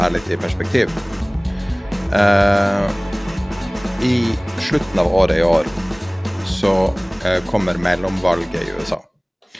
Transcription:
Already playing: F#1 F#3 C#4 E4 A4
0.01 F#3, snare, closed hi-hat
0.15 E4, snare
0.24 F#2, closed hi-hat
0.40 snare
0.48 kick, closed hi-hat
0.64 snare
0.73 B3, closed hi-hat
0.87 F#1 E3, snare
0.97 snare, closed hi-hat
1.11 snare
1.20 A3, kick, closed hi-hat
1.34 E3, kick
1.45 F#1 F#3, kick, closed hi-hat
1.59 closed hi-hat
1.69 B3, kick, closed hi-hat
1.83 F#1
1.92 F#3, snare, closed hi-hat
2.07 E4, kick
2.16 F#2, snare, closed hi-hat
2.41 kick, closed hi-hat
2.55 snare
2.65 B3, closed hi-hat
2.79 F#1 E3
2.88 snare, closed hi-hat
3.13 A3, snare, closed hi-hat
3.27 E3, snare
3.37 F#1 F#3, kick, closed hi-hat
3.51 snare
3.61 B3, closed hi-hat
3.75 F#1, snare
3.85 F#3, snare, closed hi-hat
3.99 E4, snare
4.09 F#2, closed hi-hat
4.23 snare
4.33 kick, closed hi-hat
4.47 snare
4.57 B3, closed hi-hat
4.71 F#1 E3, snare
4.81 snare, closed hi-hat
4.95 snare
5.05 A3, kick, closed hi-hat
5.19 E3, kick
5.28 F#1 F#3, kick, closed hi-hat
5.43 closed hi-hat
5.53 B3, snare, closed hi-hat
5.66 F#1, snare, closed hi-hat
5.77 F#3, snare, closed hi-hat
5.91 E4, snare, closed hi-hat
6.01 F#2, snare, closed hi-hat
6.25 snare, closed hi-hat
6.39 snare
6.48 F#3, kick, closed hi-hat
6.63 F#1 A3, snare, closed hi-hat
6.72 snare
6.86 C#2 C#4, kick, closed hi-hat
6.96 A1 F#3, snare, closed hi-hat
7.11 E1 A3, snare
7.20 F#1 F#3 C#4 E4 A4, closed hi-hat
7.34 snare
7.45 B3, closed hi-hat
7.59 snare
7.69 F#3, closed hi-hat
7.83 E4, snare
7.93 closed hi-hat
8.07 snare
8.16 closed hi-hat
8.31 snare
8.41 B3, closed hi-hat
8.54 E3, snare
8.65 closed hi-hat
8.79 snare
8.89 A3, closed hi-hat

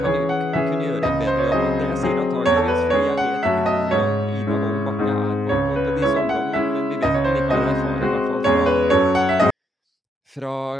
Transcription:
0.05 E3 C#4 G#4 C#5
0.29 F#5
0.53 E3 C#4 G#4 E5
1.03 C#2 D#5
1.27 C5
1.39 C#5
1.52 F#3 C4 G#4 D#5
2.03 F#3 C4 G#4
2.46 E2 C#5
2.56 A4
2.68 B4
2.90 G#3 C#4 G#4 C#5
3.17 F#5
3.43 F#2 A3 C#4 F#4 E5
3.66 D#5
3.91 G#2 C#5
4.47 G#3 C#4 E4
4.99 G#2 G#3 C4 D#4
5.49 C#2 C#5
5.76 B4
6.02 G#3 C#4 E4 C#5
6.16 E5
6.29 F#5
6.53 G#3 C#4 E4 E5
7.03 C#2 D#5
7.14 C#5
7.24 C5
7.50 G#3 C4 F#4 D#5
8.01 G#3 C4 F#4
8.44 E2 G#3 C#4 G#4 C#5
8.66 B4
8.90 F#2 F#3 C#4 A4 C#5
9.15 F#5
9.29 E5
9.40 G#2 F#3 C4 G#4 D#5

